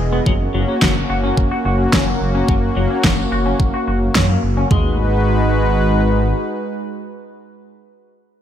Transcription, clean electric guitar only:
0, 0, Header, 1, 2, 480
1, 0, Start_track
1, 0, Key_signature, 5, "minor"
1, 0, Tempo, 555556
1, 227, Time_signature, 4, 2, 24, 8
1, 7269, End_track
2, 0, Start_track
2, 0, Title_t, "Clean electric guitar"
2, 0, Program_c, 0, 27
2, 107, Note_on_c, 0, 59, 94
2, 167, Note_off_c, 0, 59, 0
2, 229, Note_on_c, 0, 54, 79
2, 264, Note_off_c, 0, 54, 0
2, 469, Note_on_c, 0, 54, 68
2, 558, Note_off_c, 0, 54, 0
2, 589, Note_on_c, 0, 61, 67
2, 648, Note_off_c, 0, 61, 0
2, 709, Note_on_c, 0, 54, 77
2, 798, Note_off_c, 0, 54, 0
2, 949, Note_on_c, 0, 66, 69
2, 1008, Note_off_c, 0, 66, 0
2, 1068, Note_on_c, 0, 61, 93
2, 1157, Note_off_c, 0, 61, 0
2, 1309, Note_on_c, 0, 66, 68
2, 1368, Note_off_c, 0, 66, 0
2, 1429, Note_on_c, 0, 66, 71
2, 1518, Note_off_c, 0, 66, 0
2, 1669, Note_on_c, 0, 61, 78
2, 1758, Note_off_c, 0, 61, 0
2, 1788, Note_on_c, 0, 58, 67
2, 1877, Note_off_c, 0, 58, 0
2, 2029, Note_on_c, 0, 61, 92
2, 2088, Note_off_c, 0, 61, 0
2, 2149, Note_on_c, 0, 54, 75
2, 2184, Note_off_c, 0, 54, 0
2, 2389, Note_on_c, 0, 54, 68
2, 2478, Note_off_c, 0, 54, 0
2, 2509, Note_on_c, 0, 61, 67
2, 2568, Note_off_c, 0, 61, 0
2, 2629, Note_on_c, 0, 54, 77
2, 2718, Note_off_c, 0, 54, 0
2, 2869, Note_on_c, 0, 66, 67
2, 2928, Note_off_c, 0, 66, 0
2, 2987, Note_on_c, 0, 61, 88
2, 3077, Note_off_c, 0, 61, 0
2, 3230, Note_on_c, 0, 66, 67
2, 3288, Note_off_c, 0, 66, 0
2, 3348, Note_on_c, 0, 66, 70
2, 3438, Note_off_c, 0, 66, 0
2, 3587, Note_on_c, 0, 61, 74
2, 3677, Note_off_c, 0, 61, 0
2, 3708, Note_on_c, 0, 58, 64
2, 3797, Note_off_c, 0, 58, 0
2, 3949, Note_on_c, 0, 61, 88
2, 4008, Note_off_c, 0, 61, 0
2, 4067, Note_on_c, 0, 56, 84
2, 4290, Note_off_c, 0, 56, 0
2, 7269, End_track
0, 0, End_of_file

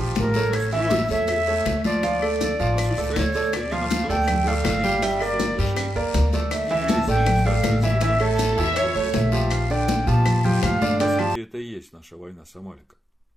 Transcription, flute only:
0, 0, Header, 1, 2, 480
1, 0, Start_track
1, 0, Key_signature, -1, "minor"
1, 0, Tempo, 374065
1, 685, Time_signature, 4, 2, 24, 8
1, 14569, End_track
2, 0, Start_track
2, 0, Title_t, "Flute"
2, 0, Program_c, 0, 73
2, 238, Note_on_c, 0, 70, 86
2, 704, Note_on_c, 0, 73, 81
2, 723, Note_off_c, 0, 70, 0
2, 935, Note_off_c, 0, 73, 0
2, 955, Note_on_c, 0, 76, 114
2, 1389, Note_off_c, 0, 76, 0
2, 1435, Note_on_c, 0, 76, 105
2, 2332, Note_off_c, 0, 76, 0
2, 2382, Note_on_c, 0, 74, 101
2, 4005, Note_off_c, 0, 74, 0
2, 4067, Note_on_c, 0, 73, 80
2, 4537, Note_on_c, 0, 74, 84
2, 4556, Note_off_c, 0, 73, 0
2, 4773, Note_on_c, 0, 77, 90
2, 4792, Note_off_c, 0, 74, 0
2, 5252, Note_off_c, 0, 77, 0
2, 5260, Note_on_c, 0, 79, 103
2, 5746, Note_on_c, 0, 77, 96
2, 5766, Note_off_c, 0, 79, 0
2, 6456, Note_on_c, 0, 76, 83
2, 6475, Note_off_c, 0, 77, 0
2, 6705, Note_on_c, 0, 74, 84
2, 6724, Note_off_c, 0, 76, 0
2, 7177, Note_off_c, 0, 74, 0
2, 8368, Note_on_c, 0, 76, 81
2, 8814, Note_off_c, 0, 76, 0
2, 8836, Note_on_c, 0, 81, 109
2, 9065, Note_off_c, 0, 81, 0
2, 9101, Note_on_c, 0, 79, 110
2, 9572, Note_on_c, 0, 77, 97
2, 9591, Note_off_c, 0, 79, 0
2, 10039, Note_off_c, 0, 77, 0
2, 10046, Note_on_c, 0, 76, 90
2, 10955, Note_off_c, 0, 76, 0
2, 11737, Note_on_c, 0, 76, 77
2, 12206, Note_on_c, 0, 77, 75
2, 12225, Note_off_c, 0, 76, 0
2, 12458, Note_on_c, 0, 79, 94
2, 12477, Note_off_c, 0, 77, 0
2, 12935, Note_on_c, 0, 81, 98
2, 12954, Note_off_c, 0, 79, 0
2, 13402, Note_on_c, 0, 79, 94
2, 13421, Note_off_c, 0, 81, 0
2, 13641, Note_off_c, 0, 79, 0
2, 13649, Note_on_c, 0, 77, 94
2, 14095, Note_off_c, 0, 77, 0
2, 14108, Note_on_c, 0, 79, 96
2, 14361, Note_on_c, 0, 81, 106
2, 14380, Note_off_c, 0, 79, 0
2, 14569, Note_off_c, 0, 81, 0
2, 14569, End_track
0, 0, End_of_file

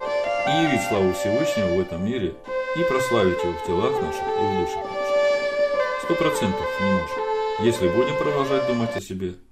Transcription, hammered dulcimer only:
0, 0, Header, 1, 2, 480
1, 0, Start_track
1, 0, Tempo, 595829
1, 67, Time_signature, 4, 2, 24, 8
1, 3428, Tempo, 579151
1, 7348, End_track
2, 0, Start_track
2, 0, Title_t, "Hammered dulcimer"
2, 0, Program_c, 0, 15
2, 0, Note_on_c, 0, 65, 63
2, 0, Note_on_c, 0, 67, 47
2, 0, Note_on_c, 0, 69, 62
2, 0, Note_on_c, 0, 72, 72
2, 56, Note_on_c, 0, 74, 77
2, 208, Note_on_c, 0, 77, 73
2, 310, Note_on_c, 0, 81, 58
2, 365, Note_on_c, 0, 79, 72
2, 510, Note_off_c, 0, 77, 0
2, 513, Note_on_c, 0, 77, 72
2, 710, Note_off_c, 0, 77, 0
2, 713, Note_on_c, 0, 77, 51
2, 762, Note_off_c, 0, 74, 0
2, 765, Note_on_c, 0, 74, 66
2, 1771, Note_off_c, 0, 67, 0
2, 1866, Note_off_c, 0, 81, 0
2, 1988, Note_off_c, 0, 72, 0
2, 1991, Note_on_c, 0, 72, 72
2, 1999, Note_off_c, 0, 65, 0
2, 2033, Note_off_c, 0, 69, 0
2, 2034, Note_off_c, 0, 79, 0
2, 2504, Note_off_c, 0, 77, 0
2, 2749, Note_off_c, 0, 74, 0
2, 2941, Note_on_c, 0, 69, 70
2, 3183, Note_on_c, 0, 67, 68
2, 3433, Note_off_c, 0, 69, 0
2, 3436, Note_on_c, 0, 69, 70
2, 3915, Note_on_c, 0, 74, 79
2, 3988, Note_off_c, 0, 74, 0
2, 3992, Note_on_c, 0, 74, 59
2, 4044, Note_off_c, 0, 74, 0
2, 4047, Note_on_c, 0, 74, 60
2, 4120, Note_off_c, 0, 74, 0
2, 4124, Note_on_c, 0, 74, 52
2, 4140, Note_off_c, 0, 72, 0
2, 4170, Note_off_c, 0, 74, 0
2, 4173, Note_on_c, 0, 74, 56
2, 4227, Note_off_c, 0, 74, 0
2, 4231, Note_on_c, 0, 74, 51
2, 4291, Note_off_c, 0, 74, 0
2, 4294, Note_on_c, 0, 74, 53
2, 4327, Note_off_c, 0, 74, 0
2, 4330, Note_on_c, 0, 74, 52
2, 4386, Note_off_c, 0, 74, 0
2, 4389, Note_on_c, 0, 74, 62
2, 4466, Note_off_c, 0, 74, 0
2, 4469, Note_on_c, 0, 74, 56
2, 4528, Note_off_c, 0, 74, 0
2, 4531, Note_on_c, 0, 74, 70
2, 4654, Note_on_c, 0, 72, 76
2, 4895, Note_off_c, 0, 72, 0
2, 4898, Note_on_c, 0, 72, 80
2, 5156, Note_off_c, 0, 69, 0
2, 5159, Note_on_c, 0, 69, 73
2, 5364, Note_off_c, 0, 72, 0
2, 5368, Note_on_c, 0, 72, 76
2, 5779, Note_off_c, 0, 67, 0
2, 5835, Note_off_c, 0, 69, 0
2, 5838, Note_on_c, 0, 69, 74
2, 6188, Note_off_c, 0, 69, 0
2, 6192, Note_on_c, 0, 69, 64
2, 6320, Note_off_c, 0, 72, 0
2, 6323, Note_on_c, 0, 72, 73
2, 6368, Note_off_c, 0, 72, 0
2, 6371, Note_on_c, 0, 72, 54
2, 6438, Note_off_c, 0, 72, 0
2, 6442, Note_on_c, 0, 72, 61
2, 6494, Note_off_c, 0, 72, 0
2, 6498, Note_on_c, 0, 72, 58
2, 6572, Note_off_c, 0, 74, 0
2, 6578, Note_off_c, 0, 72, 0
2, 6581, Note_on_c, 0, 72, 63
2, 6621, Note_off_c, 0, 72, 0
2, 6624, Note_on_c, 0, 72, 57
2, 6655, Note_off_c, 0, 72, 0
2, 6659, Note_on_c, 0, 72, 66
2, 6772, Note_on_c, 0, 74, 77
2, 7196, Note_on_c, 0, 77, 53
2, 7262, Note_off_c, 0, 74, 0
2, 7266, Note_on_c, 0, 74, 71
2, 7348, Note_off_c, 0, 69, 0
2, 7348, Note_off_c, 0, 72, 0
2, 7348, Note_off_c, 0, 74, 0
2, 7348, Note_off_c, 0, 77, 0
2, 7348, End_track
0, 0, End_of_file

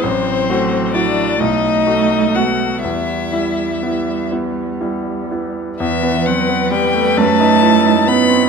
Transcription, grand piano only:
0, 0, Header, 1, 2, 480
1, 0, Start_track
1, 0, Key_signature, 1, "minor"
1, 0, Tempo, 920245
1, 16, Time_signature, 6, 3, 24, 8
1, 976, Tempo, 983607
1, 2896, Tempo, 909091
1, 4311, End_track
2, 0, Start_track
2, 0, Title_t, "Grand piano"
2, 0, Program_c, 0, 0
2, 0, Control_c, 0, 64, 127
2, 20, Note_on_c, 0, 33, 58
2, 27, Control_c, 0, 64, 0
2, 106, Control_c, 0, 64, 127
2, 259, Note_on_c, 0, 57, 41
2, 262, Note_on_c, 0, 66, 48
2, 474, Note_off_c, 0, 57, 0
2, 476, Note_off_c, 0, 66, 0
2, 494, Note_on_c, 0, 64, 42
2, 496, Note_on_c, 0, 66, 43
2, 712, Note_off_c, 0, 64, 0
2, 713, Note_off_c, 0, 33, 0
2, 713, Note_off_c, 0, 66, 0
2, 732, Note_on_c, 0, 35, 52
2, 742, Control_c, 0, 64, 0
2, 816, Control_c, 0, 64, 127
2, 974, Note_on_c, 0, 57, 36
2, 978, Note_on_c, 0, 66, 38
2, 1190, Note_off_c, 0, 57, 0
2, 1192, Note_off_c, 0, 66, 0
2, 1211, Note_on_c, 0, 59, 34
2, 1213, Note_on_c, 0, 66, 35
2, 1430, Note_off_c, 0, 35, 0
2, 1431, Note_off_c, 0, 59, 0
2, 1432, Note_off_c, 0, 66, 0
2, 1449, Note_on_c, 0, 40, 39
2, 1459, Control_c, 0, 64, 0
2, 1533, Control_c, 0, 64, 127
2, 1686, Note_on_c, 0, 55, 30
2, 1688, Note_on_c, 0, 64, 32
2, 1911, Note_off_c, 0, 55, 0
2, 1912, Note_off_c, 0, 64, 0
2, 1930, Note_on_c, 0, 59, 29
2, 1932, Note_on_c, 0, 64, 30
2, 2152, Note_off_c, 0, 59, 0
2, 2153, Note_off_c, 0, 64, 0
2, 2170, Note_on_c, 0, 59, 29
2, 2172, Note_on_c, 0, 64, 34
2, 2394, Note_off_c, 0, 59, 0
2, 2394, Note_off_c, 0, 64, 0
2, 2409, Note_on_c, 0, 55, 29
2, 2410, Note_on_c, 0, 64, 33
2, 2637, Note_off_c, 0, 55, 0
2, 2638, Note_off_c, 0, 64, 0
2, 2655, Note_on_c, 0, 59, 32
2, 2657, Note_on_c, 0, 64, 33
2, 2875, Note_off_c, 0, 59, 0
2, 2876, Note_off_c, 0, 40, 0
2, 2876, Note_off_c, 0, 64, 0
2, 2894, Note_on_c, 0, 40, 57
2, 2906, Control_c, 0, 64, 0
2, 2984, Control_c, 0, 64, 127
2, 3014, Note_on_c, 0, 59, 49
2, 3138, Note_on_c, 0, 60, 41
2, 3213, Note_off_c, 0, 59, 0
2, 3255, Note_on_c, 0, 59, 48
2, 3262, Note_off_c, 0, 60, 0
2, 3375, Note_on_c, 0, 55, 51
2, 3451, Note_off_c, 0, 59, 0
2, 3497, Note_on_c, 0, 57, 44
2, 3571, Note_off_c, 0, 55, 0
2, 3601, Note_off_c, 0, 40, 0
2, 3618, Note_on_c, 0, 42, 61
2, 3620, Note_off_c, 0, 57, 0
2, 3633, Control_c, 0, 64, 0
2, 3722, Control_c, 0, 64, 127
2, 3737, Note_on_c, 0, 63, 53
2, 3855, Note_on_c, 0, 64, 46
2, 3932, Note_off_c, 0, 63, 0
2, 3977, Note_on_c, 0, 63, 50
2, 3978, Note_off_c, 0, 64, 0
2, 4092, Note_on_c, 0, 59, 53
2, 4168, Note_off_c, 0, 63, 0
2, 4209, Note_on_c, 0, 60, 44
2, 4284, Note_off_c, 0, 59, 0
2, 4311, Note_off_c, 0, 42, 0
2, 4311, Note_off_c, 0, 60, 0
2, 4311, End_track
0, 0, End_of_file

